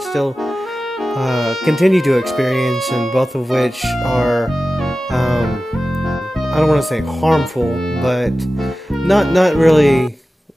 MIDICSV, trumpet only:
0, 0, Header, 1, 2, 480
1, 0, Start_track
1, 0, Key_signature, -5, "minor"
1, 0, Tempo, 623053
1, 42, Time_signature, 2, 2, 24, 8
1, 1482, Tempo, 634921
1, 7644, End_track
2, 0, Start_track
2, 0, Title_t, "Trumpet"
2, 0, Program_c, 0, 56
2, 34, Note_on_c, 0, 66, 89
2, 144, Note_off_c, 0, 66, 0
2, 278, Note_on_c, 0, 68, 80
2, 506, Note_on_c, 0, 70, 92
2, 518, Note_off_c, 0, 68, 0
2, 752, Note_on_c, 0, 68, 90
2, 764, Note_off_c, 0, 70, 0
2, 967, Note_off_c, 0, 68, 0
2, 972, Note_on_c, 0, 70, 115
2, 1437, Note_off_c, 0, 70, 0
2, 1474, Note_on_c, 0, 72, 87
2, 1708, Note_on_c, 0, 75, 99
2, 1720, Note_off_c, 0, 72, 0
2, 1937, Note_on_c, 0, 73, 104
2, 1948, Note_off_c, 0, 75, 0
2, 2471, Note_off_c, 0, 73, 0
2, 2669, Note_on_c, 0, 75, 83
2, 2782, Note_off_c, 0, 75, 0
2, 2923, Note_on_c, 0, 77, 110
2, 3325, Note_off_c, 0, 77, 0
2, 3360, Note_on_c, 0, 77, 68
2, 3410, Note_on_c, 0, 75, 94
2, 3421, Note_off_c, 0, 77, 0
2, 3655, Note_on_c, 0, 73, 93
2, 3666, Note_off_c, 0, 75, 0
2, 3889, Note_on_c, 0, 72, 103
2, 3901, Note_off_c, 0, 73, 0
2, 4139, Note_on_c, 0, 69, 85
2, 4150, Note_off_c, 0, 72, 0
2, 4376, Note_on_c, 0, 72, 88
2, 4387, Note_off_c, 0, 69, 0
2, 4824, Note_off_c, 0, 72, 0
2, 4829, Note_on_c, 0, 75, 95
2, 5278, Note_off_c, 0, 75, 0
2, 5548, Note_on_c, 0, 70, 98
2, 5656, Note_off_c, 0, 70, 0
2, 5788, Note_on_c, 0, 69, 95
2, 6241, Note_off_c, 0, 69, 0
2, 6523, Note_on_c, 0, 69, 71
2, 6631, Note_off_c, 0, 69, 0
2, 6770, Note_on_c, 0, 70, 93
2, 7250, Note_on_c, 0, 68, 77
2, 7262, Note_off_c, 0, 70, 0
2, 7644, Note_off_c, 0, 68, 0
2, 7644, End_track
0, 0, End_of_file